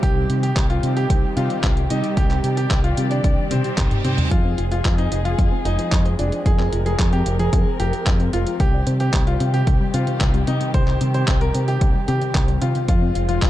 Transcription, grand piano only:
0.03 G4
0.43 G4
0.70 F4
0.97 G4
1.37 F4
1.90 D#4
2.17 G4
2.57 G4
2.84 F4
3.11 D4
3.51 C4
4.05 C4
4.31 F4
4.72 F4
4.98 D#4
5.25 F4
5.65 D#4
6.19 D4
6.46 G#4
6.86 G#4
7.13 G4
7.40 G#4
7.80 G4
8.33 F4
8.60 G4
9.00 G4
9.27 F4
9.54 G4
9.94 F4
10.48 D#4
10.74 C5
11.15 C5
11.41 A#4
11.68 G4
12.08 G4
12.62 F4
12.88 F4
13.29 F4

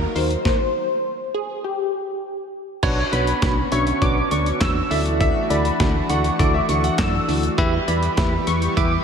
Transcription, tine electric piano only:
0.15 D#4 F#4 A#4
2.83 D4 F#4 B4 C#5
3.13 D4 F#4 B4 C#5
3.42 D4 F#4 B4 C#5
3.72 D4 F#4 B4 E5
4.02 D4 F#4 B4 C#5
4.31 D4 F#4 B4 D5
4.61 D4 F#4 B4 C#5
4.91 E4 F#4 A4 D5
5.50 E4 F#4 A4 D5
5.80 E4 F#4 A4 D5
6.10 E4 F#4 A4 D5
6.39 E4 F#4 A4 D5
6.69 E4 F#4 A4 D5
6.99 E4 F#4 A4 D5
7.28 E4 F#4 A4 D5
7.58 E4 G4 B4 E5
7.88 E4 G4 B4 D5
8.18 E4 G4 B4 E5
8.47 E4 G4 B4 E5
8.77 E4 G4 B4 E5

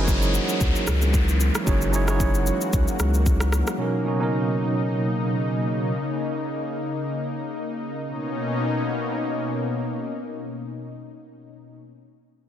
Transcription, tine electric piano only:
Already playing: F#3 C#4 D#4 E4 G#4 A#4 C#5
0.00 C5
0.05 C#5
1.65 F#3 C#4 D#4 E4 G#4 C#5
1.92 F#3 C#4 D#4 E4 G#4 C#5
2.06 F#3 C#4 D#4 E4 G#4
2.10 C#5
3.78 B2 F#3 C#4 D#4 A#4
4.04 B2 F#3 C#4 D#4
4.08 F#4
4.19 B2 F#3 C#4 D#4
4.23 A#4

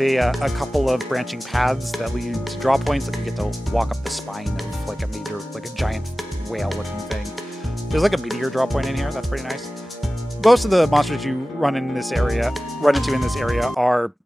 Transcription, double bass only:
0.21 A#1
1.54 A#1
2.33 G#1
2.74 A#1
3.01 A#1
3.13 A#1
3.40 A#1
3.66 C2
4.46 A#1
5.79 F1
6.59 F1
7.64 A#1
8.70 A#1
10.03 A#1
10.83 A#1
12.16 C2
12.95 A#1
13.22 G#1

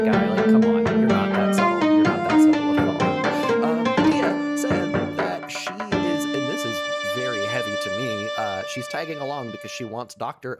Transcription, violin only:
Already playing: A#4
0.12 G4
0.61 A#4
1.08 G4
1.33 D#5
1.58 F5
1.81 D#5
2.04 F5
2.55 D5
3.02 C5
3.26 D5
3.50 A#4
3.87 C5
3.99 D5
4.13 D5
5.92 D5

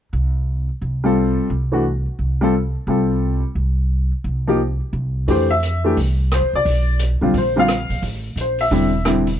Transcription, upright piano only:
1.04 G3 C4 F4 A4
1.72 E3 A3 D4 F#4
2.41 G3 C4 F4 A4
2.88 G3 C4 F4 A4
4.47 F3 A#3 D#4 G4
5.28 E3 A3 D4 G4 C5
5.50 E5
5.84 E3 A3 D4 G4
6.34 C5
6.55 D5
7.21 D3 G3 C4 F4
7.38 C5
7.56 D3 G3 C4 F4 F5
8.41 C5
8.61 E5
8.71 D3 G3 C4 E4
9.05 D3 G3 C4 E4

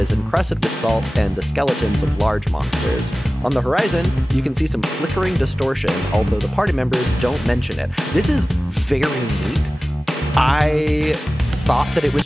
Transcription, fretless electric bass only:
0.10 A2
0.49 A1
0.89 C#2
1.15 D2
1.41 D2
1.81 D2
1.94 D3
2.20 G1
2.60 B1
2.73 D2
2.99 A#1
3.12 B1
3.25 C2
3.52 C2
3.91 C2
4.04 C3
4.30 C3
4.70 C2
5.09 F#1
5.36 G1
5.75 G1
6.01 G1
6.15 G2
6.41 C2
6.80 A#1
7.06 A#1
7.20 D#1
7.32 E1
7.46 F1
7.72 F1
8.11 F1
8.25 F2
8.50 F2
8.90 G1
9.30 C#2
9.56 D2
9.82 D2
10.22 D2
10.35 D3
10.61 D3
11.00 D2
11.27 D2
11.40 A#1
11.53 B1
11.66 C2
12.05 B1

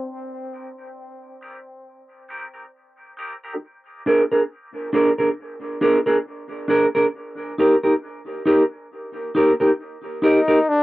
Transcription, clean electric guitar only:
0.53 D#4 G4 A#4
0.78 D#4 G4 A#4
1.41 D#4 G4 A#4
2.29 D#4 G4 A#4
2.54 D#4 G4 A#4
3.17 D#4 G4 A#4
3.43 D#4 G4 A#4
4.06 D4 G#4 A#4
4.32 D4 G#4 A#4
4.93 D4 G#4 A#4
5.18 D4 G#4 A#4
5.81 D4 G#4 A#4
6.06 D4 G#4 A#4
6.68 D4 G#4 A#4
6.95 D4 G#4 A#4
7.58 D#4 G4 A#4
7.83 D#4 G4 A#4
8.46 D#4 G4 A#4
9.35 D#4 G4 A#4
9.60 D#4 G4 A#4
10.22 D#4 G4 A#4
10.48 D#4 G4 A#4

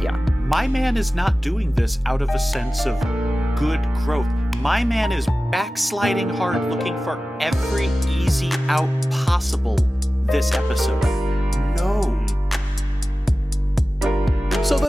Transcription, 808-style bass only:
0.02 A1
0.27 F1
1.27 A1
1.78 F1
3.03 A#1
5.28 A#2
7.52 C2
8.27 C3
9.28 C2
9.78 C2
11.03 G1
13.28 G1
13.77 G1
14.27 F#1

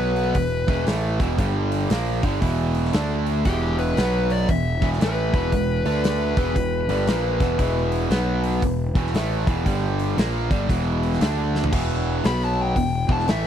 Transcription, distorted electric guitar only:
Already playing: B2 F#3 B3
0.36 E2 B2
0.68 E2 B2 E3
0.86 A2 E3 A3
1.20 E2 B2 E3
1.39 G2 D3 G3
1.91 A#2 F3 A#3
2.23 G2 D3 G3
2.42 E2 B2 E3
2.93 D3 A3 D4
3.46 E2 B2 E3
3.97 B2 F#3 B3
4.49 E2 B2
4.81 E2 B2 E3
5.00 A2 E3 A3
5.34 E2 B2 E3
5.53 E2 B2
5.86 D3 A3 D4
6.37 E2 B2 E3
6.56 E2 B2
6.89 G2 D3 G3
7.08 A#2 F3 A#3
7.41 E2 B2 E3
7.59 E2 B2 E3
8.10 B2 F#3 B3
8.62 E2 B2
8.95 E2 B2 E3
9.14 A2 E3 A3
9.47 E2 B2 E3
9.66 G2 D3 G3
10.17 A#2 F3 A#3
10.51 G2 D3 G3
10.69 E2 B2 E3
11.21 D3 A3 D4
11.73 E2 B2 E3
12.25 B2 F#3 B3
12.77 E2 B2
13.09 E2 B2 E3
13.27 A2 E3 A3

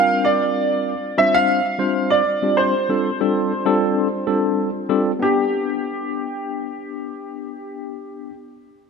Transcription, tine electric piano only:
Already playing: G3 C4 D4 F4 A#4
1.18 G3 C4 D4 F4 C5
1.79 G3 C4 D4 F4 C5
2.42 G3 C4 D4 F4 G4
2.89 G3 C4 D4 F4 A4
3.21 G3 C4 D4 F4 A4
3.66 G3 C4 D4 F4 A4
4.27 G3 C4 D4 F4 A4
4.89 G3 C4 D4 F4 A4
5.20 B3 D4 G4

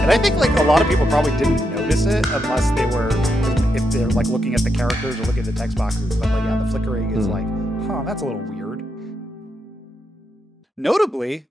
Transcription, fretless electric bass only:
Already playing: G1
0.44 D2
0.90 A1
1.44 E1
1.90 A1
2.57 A1
3.10 A1
3.57 A1
4.10 E1
4.56 A1
5.23 A1
5.77 A1
6.23 A1

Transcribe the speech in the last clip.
And I think like a lot of people probably didn't notice it unless they were, because if they're like looking at the characters or looking at the text boxes. But like, yeah, the flickering is Hmm. like, huh, that's a little weird. Notably,